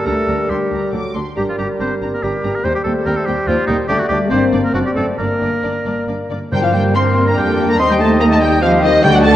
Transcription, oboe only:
0, 0, Header, 1, 2, 480
1, 0, Start_track
1, 0, Key_signature, -2, "minor"
1, 0, Tempo, 432900
1, 65, Time_signature, 3, 2, 24, 8
1, 2465, Tempo, 419287
1, 5345, Tempo, 442478
1, 7745, Tempo, 417827
1, 10509, End_track
2, 0, Start_track
2, 0, Title_t, "Oboe"
2, 0, Program_c, 0, 68
2, 76, Note_on_c, 0, 69, 80
2, 556, Note_on_c, 0, 67, 58
2, 573, Note_off_c, 0, 69, 0
2, 1031, Note_off_c, 0, 67, 0
2, 1523, Note_on_c, 0, 67, 62
2, 1575, Note_off_c, 0, 67, 0
2, 1655, Note_on_c, 0, 65, 51
2, 1704, Note_off_c, 0, 65, 0
2, 1759, Note_on_c, 0, 67, 59
2, 1866, Note_off_c, 0, 67, 0
2, 2001, Note_on_c, 0, 72, 64
2, 2159, Note_off_c, 0, 72, 0
2, 2370, Note_on_c, 0, 70, 56
2, 2468, Note_on_c, 0, 67, 59
2, 2485, Note_off_c, 0, 70, 0
2, 2844, Note_on_c, 0, 70, 63
2, 2861, Note_off_c, 0, 67, 0
2, 2946, Note_on_c, 0, 72, 85
2, 2963, Note_off_c, 0, 70, 0
2, 3062, Note_off_c, 0, 72, 0
2, 3072, Note_on_c, 0, 67, 72
2, 3123, Note_off_c, 0, 67, 0
2, 3172, Note_on_c, 0, 69, 75
2, 3281, Note_off_c, 0, 69, 0
2, 3421, Note_on_c, 0, 70, 78
2, 3540, Note_on_c, 0, 69, 61
2, 3557, Note_off_c, 0, 70, 0
2, 3655, Note_on_c, 0, 67, 80
2, 3672, Note_off_c, 0, 69, 0
2, 3895, Note_on_c, 0, 65, 83
2, 3912, Note_off_c, 0, 67, 0
2, 4116, Note_off_c, 0, 65, 0
2, 4123, Note_on_c, 0, 63, 75
2, 4232, Note_off_c, 0, 63, 0
2, 4364, Note_on_c, 0, 67, 106
2, 4487, Note_on_c, 0, 66, 66
2, 4504, Note_off_c, 0, 67, 0
2, 4592, Note_off_c, 0, 66, 0
2, 4599, Note_on_c, 0, 67, 83
2, 4711, Note_off_c, 0, 67, 0
2, 4849, Note_on_c, 0, 72, 83
2, 5016, Note_off_c, 0, 72, 0
2, 5241, Note_on_c, 0, 70, 72
2, 5353, Note_off_c, 0, 70, 0
2, 5357, Note_on_c, 0, 66, 70
2, 5408, Note_off_c, 0, 66, 0
2, 5480, Note_on_c, 0, 67, 70
2, 5530, Note_off_c, 0, 67, 0
2, 5586, Note_on_c, 0, 69, 64
2, 5695, Note_off_c, 0, 69, 0
2, 5822, Note_on_c, 0, 70, 73
2, 6777, Note_off_c, 0, 70, 0
2, 7282, Note_on_c, 0, 79, 81
2, 7334, Note_off_c, 0, 79, 0
2, 7407, Note_on_c, 0, 77, 60
2, 7457, Note_off_c, 0, 77, 0
2, 7511, Note_on_c, 0, 79, 66
2, 7616, Note_off_c, 0, 79, 0
2, 7748, Note_on_c, 0, 84, 80
2, 8104, Note_off_c, 0, 84, 0
2, 8116, Note_on_c, 0, 82, 65
2, 8169, Note_off_c, 0, 82, 0
2, 8237, Note_on_c, 0, 79, 82
2, 8398, Note_off_c, 0, 79, 0
2, 8597, Note_on_c, 0, 82, 80
2, 8718, Note_on_c, 0, 84, 97
2, 8735, Note_off_c, 0, 82, 0
2, 8827, Note_off_c, 0, 84, 0
2, 8834, Note_on_c, 0, 79, 75
2, 8887, Note_off_c, 0, 79, 0
2, 8956, Note_on_c, 0, 81, 74
2, 9179, Note_off_c, 0, 81, 0
2, 9186, Note_on_c, 0, 82, 87
2, 9240, Note_off_c, 0, 82, 0
2, 9307, Note_on_c, 0, 81, 76
2, 9439, Note_on_c, 0, 79, 84
2, 9456, Note_off_c, 0, 81, 0
2, 9668, Note_on_c, 0, 77, 86
2, 9686, Note_off_c, 0, 79, 0
2, 9907, Note_off_c, 0, 77, 0
2, 9921, Note_on_c, 0, 75, 81
2, 10026, Note_off_c, 0, 75, 0
2, 10148, Note_on_c, 0, 79, 116
2, 10201, Note_off_c, 0, 79, 0
2, 10279, Note_on_c, 0, 78, 86
2, 10330, Note_off_c, 0, 78, 0
2, 10399, Note_on_c, 0, 81, 99
2, 10509, Note_off_c, 0, 81, 0
2, 10509, End_track
0, 0, End_of_file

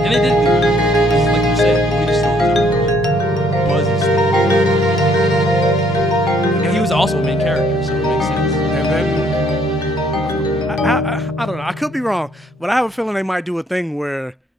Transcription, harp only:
0, 0, Header, 1, 2, 480
1, 0, Start_track
1, 0, Tempo, 322581
1, 1640, Time_signature, 6, 2, 24, 8
1, 19828, End_track
2, 0, Start_track
2, 0, Title_t, "Harp"
2, 0, Program_c, 0, 46
2, 0, Note_on_c, 0, 48, 57
2, 0, Note_on_c, 0, 51, 84
2, 0, Note_on_c, 0, 53, 72
2, 687, Note_on_c, 0, 56, 64
2, 909, Note_off_c, 0, 53, 0
2, 927, Note_on_c, 0, 53, 77
2, 1145, Note_off_c, 0, 48, 0
2, 1163, Note_on_c, 0, 48, 70
2, 1625, Note_off_c, 0, 51, 0
2, 1643, Note_on_c, 0, 51, 79
2, 1876, Note_off_c, 0, 53, 0
2, 1894, Note_on_c, 0, 53, 67
2, 2114, Note_off_c, 0, 48, 0
2, 2132, Note_on_c, 0, 48, 56
2, 3556, Note_off_c, 0, 56, 0
2, 3574, Note_on_c, 0, 56, 66
2, 3784, Note_off_c, 0, 53, 0
2, 3801, Note_on_c, 0, 53, 80
2, 4020, Note_off_c, 0, 48, 0
2, 4037, Note_on_c, 0, 48, 69
2, 4521, Note_on_c, 0, 50, 80
2, 4538, Note_off_c, 0, 48, 0
2, 4541, Note_off_c, 0, 51, 0
2, 4547, Note_off_c, 0, 56, 0
2, 5009, Note_on_c, 0, 48, 56
2, 6452, Note_on_c, 0, 55, 65
2, 6674, Note_off_c, 0, 53, 0
2, 6692, Note_on_c, 0, 53, 77
2, 6908, Note_off_c, 0, 48, 0
2, 6926, Note_on_c, 0, 48, 60
2, 7393, Note_off_c, 0, 50, 0
2, 7411, Note_on_c, 0, 50, 80
2, 7873, Note_off_c, 0, 48, 0
2, 7891, Note_on_c, 0, 48, 55
2, 9312, Note_off_c, 0, 55, 0
2, 9330, Note_on_c, 0, 55, 61
2, 9558, Note_off_c, 0, 53, 0
2, 9576, Note_on_c, 0, 53, 69
2, 9791, Note_off_c, 0, 48, 0
2, 9808, Note_on_c, 0, 48, 55
2, 10262, Note_off_c, 0, 50, 0
2, 10280, Note_on_c, 0, 50, 72
2, 10304, Note_off_c, 0, 48, 0
2, 10307, Note_off_c, 0, 53, 0
2, 10772, Note_on_c, 0, 48, 48
2, 12183, Note_off_c, 0, 55, 0
2, 12201, Note_on_c, 0, 55, 54
2, 12440, Note_on_c, 0, 51, 63
2, 12655, Note_off_c, 0, 48, 0
2, 12673, Note_on_c, 0, 48, 57
2, 13138, Note_off_c, 0, 50, 0
2, 13155, Note_on_c, 0, 50, 62
2, 13613, Note_off_c, 0, 48, 0
2, 13631, Note_on_c, 0, 48, 48
2, 15063, Note_off_c, 0, 55, 0
2, 15081, Note_on_c, 0, 55, 53
2, 15301, Note_off_c, 0, 51, 0
2, 15319, Note_on_c, 0, 51, 58
2, 15548, Note_off_c, 0, 48, 0
2, 15566, Note_on_c, 0, 48, 51
2, 16024, Note_off_c, 0, 51, 0
2, 16042, Note_on_c, 0, 51, 69
2, 16057, Note_off_c, 0, 50, 0
2, 16060, Note_off_c, 0, 55, 0
2, 16062, Note_off_c, 0, 48, 0
2, 16264, Note_off_c, 0, 51, 0
2, 19828, End_track
0, 0, End_of_file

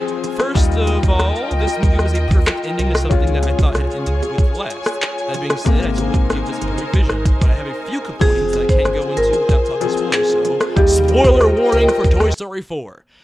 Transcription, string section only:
0, 0, Header, 1, 2, 480
1, 0, Start_track
1, 0, Tempo, 638298
1, 417, Time_signature, 4, 2, 24, 8
1, 9282, End_track
2, 0, Start_track
2, 0, Title_t, "String section"
2, 0, Program_c, 0, 48
2, 0, Note_on_c, 0, 65, 79
2, 0, Note_on_c, 0, 68, 72
2, 0, Note_on_c, 0, 72, 72
2, 0, Note_on_c, 0, 80, 86
2, 398, Note_off_c, 0, 68, 0
2, 398, Note_off_c, 0, 72, 0
2, 398, Note_off_c, 0, 80, 0
2, 415, Note_on_c, 0, 75, 73
2, 415, Note_on_c, 0, 79, 88
2, 416, Note_on_c, 0, 70, 70
2, 2317, Note_off_c, 0, 70, 0
2, 2317, Note_off_c, 0, 75, 0
2, 2317, Note_off_c, 0, 79, 0
2, 2337, Note_on_c, 0, 68, 76
2, 2338, Note_on_c, 0, 73, 74
2, 2338, Note_on_c, 0, 80, 90
2, 4228, Note_off_c, 0, 65, 0
2, 4238, Note_off_c, 0, 68, 0
2, 4238, Note_off_c, 0, 73, 0
2, 4256, Note_on_c, 0, 63, 79
2, 4256, Note_on_c, 0, 70, 74
2, 4257, Note_on_c, 0, 72, 74
2, 6147, Note_off_c, 0, 80, 0
2, 6157, Note_off_c, 0, 63, 0
2, 6157, Note_off_c, 0, 70, 0
2, 6158, Note_off_c, 0, 72, 0
2, 6176, Note_on_c, 0, 65, 81
2, 6177, Note_on_c, 0, 68, 73
2, 6177, Note_on_c, 0, 72, 73
2, 6177, Note_on_c, 0, 80, 89
2, 8077, Note_off_c, 0, 68, 0
2, 8078, Note_off_c, 0, 72, 0
2, 8078, Note_off_c, 0, 80, 0
2, 8097, Note_on_c, 0, 70, 74
2, 8097, Note_on_c, 0, 79, 85
2, 8098, Note_on_c, 0, 75, 72
2, 9282, Note_off_c, 0, 65, 0
2, 9282, Note_off_c, 0, 70, 0
2, 9282, Note_off_c, 0, 75, 0
2, 9282, Note_off_c, 0, 79, 0
2, 9282, End_track
0, 0, End_of_file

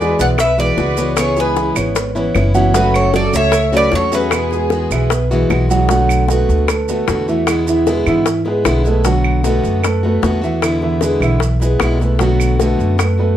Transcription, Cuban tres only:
0, 0, Header, 1, 2, 480
1, 0, Start_track
1, 0, Tempo, 393701
1, 1433, Time_signature, 4, 2, 24, 8
1, 16292, End_track
2, 0, Start_track
2, 0, Title_t, "Cuban tres"
2, 0, Program_c, 0, 25
2, 0, Note_on_c, 0, 74, 91
2, 249, Note_off_c, 0, 74, 0
2, 254, Note_on_c, 0, 78, 101
2, 316, Note_off_c, 0, 78, 0
2, 490, Note_on_c, 0, 76, 101
2, 722, Note_off_c, 0, 76, 0
2, 727, Note_on_c, 0, 74, 93
2, 1447, Note_off_c, 0, 74, 0
2, 1452, Note_on_c, 0, 73, 78
2, 1688, Note_off_c, 0, 73, 0
2, 1706, Note_on_c, 0, 71, 75
2, 2136, Note_off_c, 0, 71, 0
2, 3359, Note_on_c, 0, 71, 86
2, 3578, Note_off_c, 0, 71, 0
2, 3603, Note_on_c, 0, 73, 85
2, 3820, Note_off_c, 0, 73, 0
2, 3849, Note_on_c, 0, 74, 102
2, 4086, Note_off_c, 0, 74, 0
2, 4091, Note_on_c, 0, 76, 113
2, 4574, Note_off_c, 0, 76, 0
2, 4592, Note_on_c, 0, 74, 100
2, 4795, Note_off_c, 0, 74, 0
2, 4820, Note_on_c, 0, 73, 94
2, 5052, Note_off_c, 0, 73, 0
2, 5053, Note_on_c, 0, 71, 83
2, 6915, Note_off_c, 0, 71, 0
2, 16292, End_track
0, 0, End_of_file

